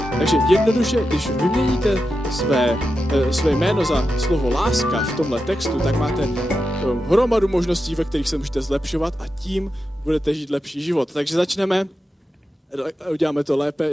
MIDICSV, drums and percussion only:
0, 0, Header, 1, 2, 480
1, 0, Start_track
1, 0, Key_signature, 1, "major"
1, 0, Tempo, 284091
1, 1389, Time_signature, 4, 2, 24, 8
1, 21284, End_track
2, 0, Start_track
2, 0, Title_t, "Drums"
2, 201, Note_on_c, 9, 60, 34
2, 201, Note_on_c, 9, 70, 30
2, 203, Note_on_c, 9, 73, 61
2, 207, Note_on_c, 9, 65, 64
2, 370, Note_off_c, 9, 60, 0
2, 370, Note_off_c, 9, 70, 0
2, 372, Note_off_c, 9, 73, 0
2, 376, Note_off_c, 9, 65, 0
2, 433, Note_on_c, 9, 60, 59
2, 437, Note_on_c, 9, 74, 64
2, 440, Note_on_c, 9, 70, 62
2, 444, Note_on_c, 9, 75, 55
2, 452, Note_on_c, 9, 65, 83
2, 602, Note_off_c, 9, 60, 0
2, 606, Note_off_c, 9, 74, 0
2, 609, Note_off_c, 9, 70, 0
2, 612, Note_off_c, 9, 75, 0
2, 621, Note_off_c, 9, 65, 0
2, 669, Note_on_c, 9, 60, 30
2, 683, Note_on_c, 9, 70, 60
2, 838, Note_off_c, 9, 60, 0
2, 852, Note_off_c, 9, 70, 0
2, 921, Note_on_c, 9, 75, 63
2, 923, Note_on_c, 9, 60, 30
2, 923, Note_on_c, 9, 61, 69
2, 923, Note_on_c, 9, 73, 70
2, 927, Note_on_c, 9, 70, 68
2, 935, Note_on_c, 9, 65, 73
2, 935, Note_on_c, 9, 66, 76
2, 1090, Note_off_c, 9, 75, 0
2, 1092, Note_off_c, 9, 60, 0
2, 1092, Note_off_c, 9, 61, 0
2, 1092, Note_off_c, 9, 73, 0
2, 1096, Note_off_c, 9, 70, 0
2, 1103, Note_off_c, 9, 65, 0
2, 1103, Note_off_c, 9, 66, 0
2, 1153, Note_on_c, 9, 60, 32
2, 1154, Note_on_c, 9, 73, 76
2, 1165, Note_on_c, 9, 70, 27
2, 1322, Note_off_c, 9, 60, 0
2, 1323, Note_off_c, 9, 73, 0
2, 1334, Note_off_c, 9, 70, 0
2, 1385, Note_on_c, 9, 60, 52
2, 1389, Note_on_c, 9, 74, 62
2, 1399, Note_on_c, 9, 70, 66
2, 1406, Note_on_c, 9, 65, 66
2, 1554, Note_off_c, 9, 60, 0
2, 1558, Note_off_c, 9, 74, 0
2, 1568, Note_off_c, 9, 70, 0
2, 1575, Note_off_c, 9, 65, 0
2, 1646, Note_on_c, 9, 65, 66
2, 1815, Note_off_c, 9, 65, 0
2, 1870, Note_on_c, 9, 70, 57
2, 1870, Note_on_c, 9, 73, 69
2, 1871, Note_on_c, 9, 60, 51
2, 1878, Note_on_c, 9, 65, 85
2, 1878, Note_on_c, 9, 66, 49
2, 1883, Note_on_c, 9, 75, 62
2, 2039, Note_off_c, 9, 70, 0
2, 2039, Note_off_c, 9, 73, 0
2, 2040, Note_off_c, 9, 60, 0
2, 2047, Note_off_c, 9, 65, 0
2, 2047, Note_off_c, 9, 66, 0
2, 2052, Note_off_c, 9, 75, 0
2, 2099, Note_on_c, 9, 73, 54
2, 2121, Note_on_c, 9, 60, 33
2, 2125, Note_on_c, 9, 70, 28
2, 2268, Note_off_c, 9, 73, 0
2, 2290, Note_off_c, 9, 60, 0
2, 2294, Note_off_c, 9, 70, 0
2, 2342, Note_on_c, 9, 74, 66
2, 2352, Note_on_c, 9, 60, 54
2, 2352, Note_on_c, 9, 70, 60
2, 2356, Note_on_c, 9, 65, 62
2, 2511, Note_off_c, 9, 74, 0
2, 2521, Note_off_c, 9, 60, 0
2, 2521, Note_off_c, 9, 70, 0
2, 2525, Note_off_c, 9, 65, 0
2, 2596, Note_on_c, 9, 70, 57
2, 2599, Note_on_c, 9, 65, 81
2, 2603, Note_on_c, 9, 60, 29
2, 2603, Note_on_c, 9, 75, 52
2, 2765, Note_off_c, 9, 70, 0
2, 2768, Note_off_c, 9, 65, 0
2, 2772, Note_off_c, 9, 60, 0
2, 2772, Note_off_c, 9, 75, 0
2, 2831, Note_on_c, 9, 70, 64
2, 2835, Note_on_c, 9, 73, 65
2, 2842, Note_on_c, 9, 66, 77
2, 2852, Note_on_c, 9, 60, 31
2, 2852, Note_on_c, 9, 61, 79
2, 3000, Note_off_c, 9, 70, 0
2, 3004, Note_off_c, 9, 73, 0
2, 3011, Note_off_c, 9, 66, 0
2, 3020, Note_off_c, 9, 60, 0
2, 3020, Note_off_c, 9, 61, 0
2, 3062, Note_on_c, 9, 73, 70
2, 3075, Note_on_c, 9, 60, 33
2, 3085, Note_on_c, 9, 70, 27
2, 3096, Note_on_c, 9, 65, 68
2, 3231, Note_off_c, 9, 73, 0
2, 3244, Note_off_c, 9, 60, 0
2, 3254, Note_off_c, 9, 70, 0
2, 3264, Note_off_c, 9, 65, 0
2, 3310, Note_on_c, 9, 60, 54
2, 3310, Note_on_c, 9, 74, 56
2, 3311, Note_on_c, 9, 70, 68
2, 3326, Note_on_c, 9, 65, 87
2, 3327, Note_on_c, 9, 75, 58
2, 3479, Note_off_c, 9, 60, 0
2, 3479, Note_off_c, 9, 74, 0
2, 3480, Note_off_c, 9, 70, 0
2, 3495, Note_off_c, 9, 65, 0
2, 3496, Note_off_c, 9, 75, 0
2, 3790, Note_on_c, 9, 70, 64
2, 3797, Note_on_c, 9, 73, 62
2, 3799, Note_on_c, 9, 60, 53
2, 3803, Note_on_c, 9, 65, 61
2, 3803, Note_on_c, 9, 66, 55
2, 3959, Note_off_c, 9, 70, 0
2, 3966, Note_off_c, 9, 73, 0
2, 3968, Note_off_c, 9, 60, 0
2, 3972, Note_off_c, 9, 65, 0
2, 3972, Note_off_c, 9, 66, 0
2, 4033, Note_on_c, 9, 70, 27
2, 4034, Note_on_c, 9, 60, 34
2, 4037, Note_on_c, 9, 73, 54
2, 4041, Note_on_c, 9, 65, 61
2, 4202, Note_off_c, 9, 70, 0
2, 4203, Note_off_c, 9, 60, 0
2, 4206, Note_off_c, 9, 73, 0
2, 4210, Note_off_c, 9, 65, 0
2, 4269, Note_on_c, 9, 70, 58
2, 4275, Note_on_c, 9, 75, 54
2, 4277, Note_on_c, 9, 65, 83
2, 4285, Note_on_c, 9, 60, 55
2, 4285, Note_on_c, 9, 74, 62
2, 4438, Note_off_c, 9, 70, 0
2, 4444, Note_off_c, 9, 75, 0
2, 4446, Note_off_c, 9, 65, 0
2, 4454, Note_off_c, 9, 60, 0
2, 4454, Note_off_c, 9, 74, 0
2, 4514, Note_on_c, 9, 70, 55
2, 4518, Note_on_c, 9, 60, 32
2, 4683, Note_off_c, 9, 70, 0
2, 4687, Note_off_c, 9, 60, 0
2, 4747, Note_on_c, 9, 65, 82
2, 4747, Note_on_c, 9, 66, 66
2, 4755, Note_on_c, 9, 75, 57
2, 4756, Note_on_c, 9, 70, 57
2, 4756, Note_on_c, 9, 73, 66
2, 4767, Note_on_c, 9, 60, 29
2, 4767, Note_on_c, 9, 61, 70
2, 4916, Note_off_c, 9, 65, 0
2, 4916, Note_off_c, 9, 66, 0
2, 4924, Note_off_c, 9, 75, 0
2, 4925, Note_off_c, 9, 70, 0
2, 4925, Note_off_c, 9, 73, 0
2, 4936, Note_off_c, 9, 60, 0
2, 4936, Note_off_c, 9, 61, 0
2, 4986, Note_on_c, 9, 70, 26
2, 4996, Note_on_c, 9, 60, 31
2, 4998, Note_on_c, 9, 73, 67
2, 5155, Note_off_c, 9, 70, 0
2, 5165, Note_off_c, 9, 60, 0
2, 5167, Note_off_c, 9, 73, 0
2, 5227, Note_on_c, 9, 70, 57
2, 5230, Note_on_c, 9, 65, 61
2, 5236, Note_on_c, 9, 60, 51
2, 5236, Note_on_c, 9, 74, 55
2, 5396, Note_off_c, 9, 70, 0
2, 5399, Note_off_c, 9, 65, 0
2, 5405, Note_off_c, 9, 60, 0
2, 5405, Note_off_c, 9, 74, 0
2, 5462, Note_on_c, 9, 65, 66
2, 5631, Note_off_c, 9, 65, 0
2, 5699, Note_on_c, 9, 70, 59
2, 5708, Note_on_c, 9, 65, 85
2, 5708, Note_on_c, 9, 66, 47
2, 5713, Note_on_c, 9, 60, 56
2, 5718, Note_on_c, 9, 75, 61
2, 5723, Note_on_c, 9, 73, 67
2, 5868, Note_off_c, 9, 70, 0
2, 5877, Note_off_c, 9, 65, 0
2, 5877, Note_off_c, 9, 66, 0
2, 5882, Note_off_c, 9, 60, 0
2, 5887, Note_off_c, 9, 75, 0
2, 5891, Note_off_c, 9, 73, 0
2, 5941, Note_on_c, 9, 60, 33
2, 5949, Note_on_c, 9, 70, 27
2, 5959, Note_on_c, 9, 73, 58
2, 6110, Note_off_c, 9, 60, 0
2, 6118, Note_off_c, 9, 70, 0
2, 6128, Note_off_c, 9, 73, 0
2, 6178, Note_on_c, 9, 74, 60
2, 6187, Note_on_c, 9, 60, 57
2, 6187, Note_on_c, 9, 65, 62
2, 6197, Note_on_c, 9, 70, 65
2, 6347, Note_off_c, 9, 74, 0
2, 6356, Note_off_c, 9, 60, 0
2, 6356, Note_off_c, 9, 65, 0
2, 6366, Note_off_c, 9, 70, 0
2, 6423, Note_on_c, 9, 60, 27
2, 6427, Note_on_c, 9, 65, 77
2, 6434, Note_on_c, 9, 75, 53
2, 6592, Note_off_c, 9, 60, 0
2, 6596, Note_off_c, 9, 65, 0
2, 6603, Note_off_c, 9, 75, 0
2, 6662, Note_on_c, 9, 60, 29
2, 6662, Note_on_c, 9, 61, 69
2, 6666, Note_on_c, 9, 70, 62
2, 6667, Note_on_c, 9, 73, 73
2, 6673, Note_on_c, 9, 66, 77
2, 6831, Note_off_c, 9, 60, 0
2, 6831, Note_off_c, 9, 61, 0
2, 6835, Note_off_c, 9, 70, 0
2, 6836, Note_off_c, 9, 73, 0
2, 6842, Note_off_c, 9, 66, 0
2, 6900, Note_on_c, 9, 60, 34
2, 6909, Note_on_c, 9, 73, 62
2, 6914, Note_on_c, 9, 70, 27
2, 6915, Note_on_c, 9, 65, 62
2, 7069, Note_off_c, 9, 60, 0
2, 7078, Note_off_c, 9, 73, 0
2, 7083, Note_off_c, 9, 65, 0
2, 7083, Note_off_c, 9, 70, 0
2, 7139, Note_on_c, 9, 60, 59
2, 7143, Note_on_c, 9, 65, 80
2, 7149, Note_on_c, 9, 70, 58
2, 7161, Note_on_c, 9, 75, 64
2, 7308, Note_off_c, 9, 60, 0
2, 7312, Note_off_c, 9, 65, 0
2, 7318, Note_off_c, 9, 70, 0
2, 7330, Note_off_c, 9, 75, 0
2, 7617, Note_on_c, 9, 73, 57
2, 7623, Note_on_c, 9, 60, 56
2, 7623, Note_on_c, 9, 65, 61
2, 7623, Note_on_c, 9, 66, 52
2, 7628, Note_on_c, 9, 70, 53
2, 7786, Note_off_c, 9, 73, 0
2, 7792, Note_off_c, 9, 60, 0
2, 7792, Note_off_c, 9, 65, 0
2, 7792, Note_off_c, 9, 66, 0
2, 7797, Note_off_c, 9, 70, 0
2, 7851, Note_on_c, 9, 73, 55
2, 7858, Note_on_c, 9, 60, 31
2, 7866, Note_on_c, 9, 70, 29
2, 7871, Note_on_c, 9, 65, 56
2, 8020, Note_off_c, 9, 73, 0
2, 8027, Note_off_c, 9, 60, 0
2, 8035, Note_off_c, 9, 70, 0
2, 8040, Note_off_c, 9, 65, 0
2, 8096, Note_on_c, 9, 70, 59
2, 8097, Note_on_c, 9, 60, 52
2, 8105, Note_on_c, 9, 65, 85
2, 8110, Note_on_c, 9, 75, 52
2, 8265, Note_off_c, 9, 70, 0
2, 8266, Note_off_c, 9, 60, 0
2, 8274, Note_off_c, 9, 65, 0
2, 8279, Note_off_c, 9, 75, 0
2, 8338, Note_on_c, 9, 60, 32
2, 8507, Note_off_c, 9, 60, 0
2, 8578, Note_on_c, 9, 60, 29
2, 8578, Note_on_c, 9, 61, 75
2, 8580, Note_on_c, 9, 73, 68
2, 8588, Note_on_c, 9, 70, 60
2, 8592, Note_on_c, 9, 75, 53
2, 8593, Note_on_c, 9, 65, 84
2, 8593, Note_on_c, 9, 66, 70
2, 8747, Note_off_c, 9, 60, 0
2, 8747, Note_off_c, 9, 61, 0
2, 8749, Note_off_c, 9, 73, 0
2, 8757, Note_off_c, 9, 70, 0
2, 8761, Note_off_c, 9, 75, 0
2, 8762, Note_off_c, 9, 65, 0
2, 8762, Note_off_c, 9, 66, 0
2, 8827, Note_on_c, 9, 60, 31
2, 8830, Note_on_c, 9, 73, 68
2, 8835, Note_on_c, 9, 70, 25
2, 8996, Note_off_c, 9, 60, 0
2, 8999, Note_off_c, 9, 73, 0
2, 9004, Note_off_c, 9, 70, 0
2, 9058, Note_on_c, 9, 60, 51
2, 9061, Note_on_c, 9, 74, 63
2, 9074, Note_on_c, 9, 70, 63
2, 9082, Note_on_c, 9, 65, 61
2, 9227, Note_off_c, 9, 60, 0
2, 9230, Note_off_c, 9, 74, 0
2, 9243, Note_off_c, 9, 70, 0
2, 9251, Note_off_c, 9, 65, 0
2, 9311, Note_on_c, 9, 65, 56
2, 9480, Note_off_c, 9, 65, 0
2, 9539, Note_on_c, 9, 73, 56
2, 9545, Note_on_c, 9, 60, 52
2, 9552, Note_on_c, 9, 70, 56
2, 9553, Note_on_c, 9, 65, 88
2, 9555, Note_on_c, 9, 75, 54
2, 9708, Note_off_c, 9, 73, 0
2, 9714, Note_off_c, 9, 60, 0
2, 9721, Note_off_c, 9, 70, 0
2, 9722, Note_off_c, 9, 65, 0
2, 9724, Note_off_c, 9, 75, 0
2, 9777, Note_on_c, 9, 73, 58
2, 9796, Note_on_c, 9, 65, 72
2, 9797, Note_on_c, 9, 60, 32
2, 9800, Note_on_c, 9, 70, 27
2, 9946, Note_off_c, 9, 73, 0
2, 9965, Note_off_c, 9, 65, 0
2, 9966, Note_off_c, 9, 60, 0
2, 9969, Note_off_c, 9, 70, 0
2, 10027, Note_on_c, 9, 60, 55
2, 10031, Note_on_c, 9, 74, 58
2, 10046, Note_on_c, 9, 66, 85
2, 10048, Note_on_c, 9, 70, 62
2, 10196, Note_off_c, 9, 60, 0
2, 10200, Note_off_c, 9, 74, 0
2, 10215, Note_off_c, 9, 66, 0
2, 10217, Note_off_c, 9, 70, 0
2, 10272, Note_on_c, 9, 60, 27
2, 10276, Note_on_c, 9, 75, 53
2, 10284, Note_on_c, 9, 66, 75
2, 10441, Note_off_c, 9, 60, 0
2, 10445, Note_off_c, 9, 75, 0
2, 10453, Note_off_c, 9, 66, 0
2, 10502, Note_on_c, 9, 73, 65
2, 10517, Note_on_c, 9, 60, 30
2, 10517, Note_on_c, 9, 61, 76
2, 10517, Note_on_c, 9, 70, 55
2, 10671, Note_off_c, 9, 73, 0
2, 10686, Note_off_c, 9, 60, 0
2, 10686, Note_off_c, 9, 61, 0
2, 10686, Note_off_c, 9, 70, 0
2, 10737, Note_on_c, 9, 73, 69
2, 10755, Note_on_c, 9, 70, 23
2, 10757, Note_on_c, 9, 66, 86
2, 10764, Note_on_c, 9, 60, 31
2, 10906, Note_off_c, 9, 73, 0
2, 10924, Note_off_c, 9, 70, 0
2, 10926, Note_off_c, 9, 66, 0
2, 10933, Note_off_c, 9, 60, 0
2, 10968, Note_on_c, 9, 74, 74
2, 10986, Note_on_c, 9, 61, 77
2, 10986, Note_on_c, 9, 70, 87
2, 10990, Note_on_c, 9, 75, 80
2, 10991, Note_on_c, 9, 66, 82
2, 11137, Note_off_c, 9, 74, 0
2, 11155, Note_off_c, 9, 61, 0
2, 11155, Note_off_c, 9, 70, 0
2, 11159, Note_off_c, 9, 66, 0
2, 11159, Note_off_c, 9, 75, 0
2, 21284, End_track
0, 0, End_of_file